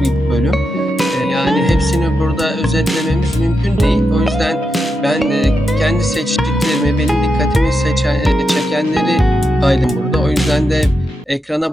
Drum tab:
HH |x---x---x-x-x-x-|x---x---x-x-x-x-|x---x---x-x-x-x-|
SD |----o------ro---|----o------ro---|----o------ro---|
BD |-------o--------|o------o--------|o--o---o------o-|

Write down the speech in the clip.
bir bölüm. E, yani hepsini burada özetlememiz mümkün değil. O yüzden ben e, kendi seçtiklerimi, benim dikkatimi seçen, e, çekenleri paylaşıyorum burada. O yüzden de ekrana